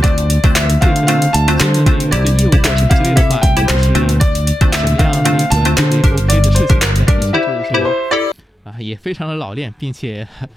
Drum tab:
HH |xxxxxxxxxxxxxxxx|xxxxxxxxxxxxxxxx|xxxxxxxxxxxxxxxx|xxxxxxxx--------|
CP |----x-------x---|----x-------x---|----x-------x---|----x-----------|
SD |----o-------o---|----o-------o---|----o-------o---|----o-----------|
BD |o--o--o-------o-|---o--o-o-o-----|o--o--o-------o-|---o--o---------|